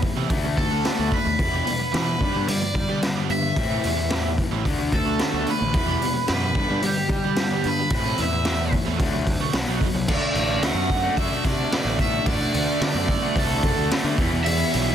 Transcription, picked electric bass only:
0.17 C3
0.29 D2
0.99 D2
1.26 D#2
1.39 E2
1.94 E3
2.20 G2
2.36 G2
2.49 G3
2.75 G3
2.89 G3
3.30 G2
3.56 A2
3.84 E2
4.51 A1
4.65 D2
5.34 D2
5.62 A1
5.74 E2
6.29 F#2
6.55 G2
6.70 G2
6.83 G3
7.09 G3
7.25 G3
7.65 G2
7.91 A2
8.19 E2
8.87 E2
8.99 D2
9.54 B1
9.68 B1
9.95 C2
10.08 D2
10.34 A1
10.61 D2
10.74 F#2
11.17 F#2
11.45 C3
11.85 A1
12.26 A1
12.54 D2
12.81 D3
12.94 F#2
13.36 C2
13.78 D2
14.04 D3
14.18 E2
14.75 B1

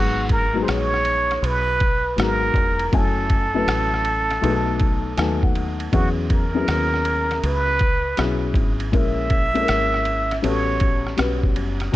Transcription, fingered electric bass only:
Already playing: G#1
0.68 A#1
1.43 B1
2.18 G#1
2.54 E1
2.93 F#1
3.67 A1
4.43 B1
5.18 D#2
5.93 E2
6.68 D#2
7.43 C#2
8.19 B1
8.54 G#1
8.93 A#1
9.69 G#1
10.44 A1
11.19 B1
11.57 F#1

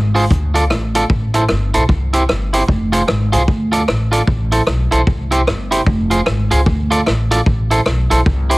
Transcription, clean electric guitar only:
0.15 F4 G#4 C5
0.54 F4 A4 D5
0.95 F4 A4 D5
1.10 muted clean electric guitar stroke
1.34 E4 A4 C5
1.74 E4 A4 C5
2.13 E4 G4 C5
2.53 E4 G4 C5
2.68 muted clean electric guitar stroke
2.92 F4 G#4 C5
3.07 muted clean electric guitar stroke
3.32 F4 G#4 C5
3.72 F4 A4 D5
4.12 F4 A4 D5
4.27 muted clean electric guitar stroke
4.52 E4 A4 C5
4.91 E4 A4 C5
5.31 E4 G4 C5
5.71 E4 G4 C5
5.87 muted clean electric guitar stroke
6.10 F4 G#4 C5
6.26 muted clean electric guitar stroke
6.51 F4 G#4 C5
6.91 F4 A4 D5
7.31 F4 A4 D5
7.46 muted clean electric guitar stroke
7.71 E4 A4 C5
8.10 E4 A4 C5
8.50 E4 G4 C5

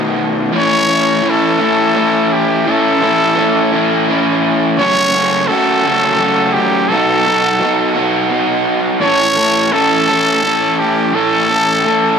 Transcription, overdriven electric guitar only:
Already playing: B2 D#3 A3 B3 F#4
0.52 A2 E3 A3 C#4 E4
0.87 A3 C#4 E4
1.23 E3 A3 C#4 E4
1.58 A2 E3 A3 C#4 E4
1.94 E3 A3 C#4 E4
2.66 A2 E3 A3 C#4 E4
3.01 A3 C#4 E4
3.36 E3 A3 C#4 E4
3.72 A2 E3 A3 C#4 E4
4.08 E3 A3 C#4 E4
4.78 F#2 C#3 F#3 A3 C#4 F#4
5.13 F#3 A3 C#4 F#4
5.48 F#3 A3 C#4 F#4
5.84 F#2 C#3 F#3 A3 C#4 F#4
6.18 F#3 A3 C#4 F#4
6.89 B2 F#3 B3 D#4 F#4
7.24 B3 D#4 F#4
7.60 F#3 B3 D#4 F#4
7.94 B2 F#3 B3 D#4 F#4
8.30 F#3 B3 D#4 F#4
9.00 A2 E3 A3 C#4 A4
9.36 A3 C#4 A4
9.72 E3 A3 C#4 A4
10.08 A2 E3 A3 C#4 A4
10.43 E3 A3 C#4 A4
11.13 A2 E3 A3 C#4 A4
11.49 A3 C#4 A4
11.84 E3 A3 C#4 A4

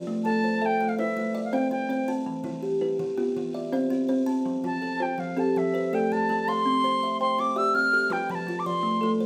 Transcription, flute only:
0.24 A5
0.61 G5 A5
0.89 F5
0.98 E5
1.44 F5
1.54 G5
1.72 G5
4.65 A5
5.02 G5
5.20 F5
5.39 A5
5.58 E5
5.94 G5
6.12 A5
6.48 C6
7.21 C6
7.40 D6
7.58 E6
7.75 F6
8.12 G5
8.31 B5
8.35 A5
8.59 D6
8.66 C6

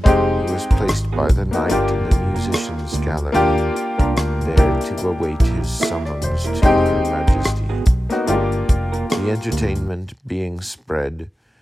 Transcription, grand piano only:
0.04 G#3 C4 D#4 G4
1.51 A#3 B3 D#4 F#4
1.69 A#3 D4 F4 G4
3.32 A#3 D4 F4 G4
3.98 A#3 D4 F4 A#4
4.56 A#3 D4 E4 G4
5.81 E5
6.05 D5
6.24 C5
6.47 A#4
6.62 G#3 C4 D#4 G4
8.10 A#3 B3 D#4 F#4
8.26 G#3 D4 F4 G4
8.32 A#3

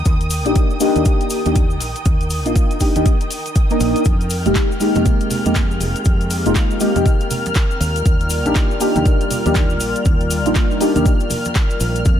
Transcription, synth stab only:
0.45 A#3 D4 D#4 G4
0.80 A#3 D4 D#4 G4
0.95 A#3 D4 D#4 G4
1.45 A#3 D4 D#4 G4
2.45 A#3 D4 D#4 F4
2.80 A#3 D4 D#4 G4
2.95 A#3 D4 D#4 G4
3.70 A#3 D4 D#4 A#4
4.45 G#3 A#3 D#4 G4
4.80 G#3 A#3 D#4 G4
4.95 G#3 A#3 D#4 G4
5.45 G#3 A#3 D#4 G4
6.45 G#3 A#3 D#4 F4
6.80 G#3 A#3 D#4 G4
6.95 G#3 A#3 D#4 G4
8.45 A#3 D4 D#4 G4
8.80 A#3 D4 D#4 G4
8.95 A#3 D4 D#4 G4
9.45 A#3 D4 D#4 G4
10.45 A#3 D4 D#4 F4
10.80 A#3 D4 D#4 G4
10.95 A#3 D4 D#4 G4

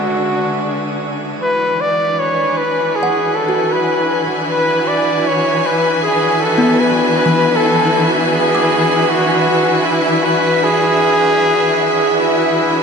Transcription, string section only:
Already playing: D3 D4 F#4 E5
1.40 E3
2.01 D4
2.22 G#5
3.11 F#4
4.15 E5

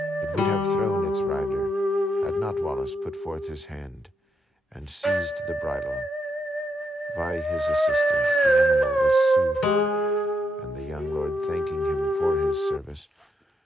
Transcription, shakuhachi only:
Already playing: D5
0.35 F#4
0.47 G4
5.03 D5
7.38 D#5
7.89 D5
8.49 C5
8.83 C#5
9.00 C5
9.54 C5
9.64 G#4
10.98 G4

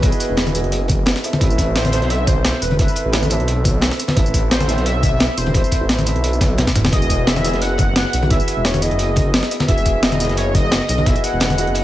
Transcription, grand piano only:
Already playing: E4 F#4 G#4 D#5
0.00 B3 E4 F#4
0.04 G#4 D#5
0.53 B3 E4 F#4 G#4
0.57 D#5
1.23 C4 E4 A4 B4 E5
1.39 C4 E4 A4 B4
1.43 E5
1.91 C4 E4 A4 C5
1.95 E5
2.77 C4 E4 A4 B4
2.81 E5
3.28 C4 E4 A4 B4
3.33 E5
4.14 C4 E4 A4 B4
4.19 E5
4.66 C4 E4 A4 B4
4.71 E5
5.52 C4 E4 A4 C5
5.57 E5
6.04 C4 E4 A4 B4
6.09 E5
6.90 B3 E4 F#4 G#4
6.95 D#5
7.42 B3 E4 F#4 G#4
7.47 D#5
8.28 B3 E4 F#4 G#4
8.33 E5
8.80 B3 E4 F#4 G#4
8.84 D#5
9.66 B3 E4 F#4 G#4
9.71 E5
10.18 B3 E4 F#4 G#4
10.23 D#5
11.04 B3 E4 F#4 G#4
11.09 D#5
11.56 B3 E4 F#4 G#4
11.61 D#5

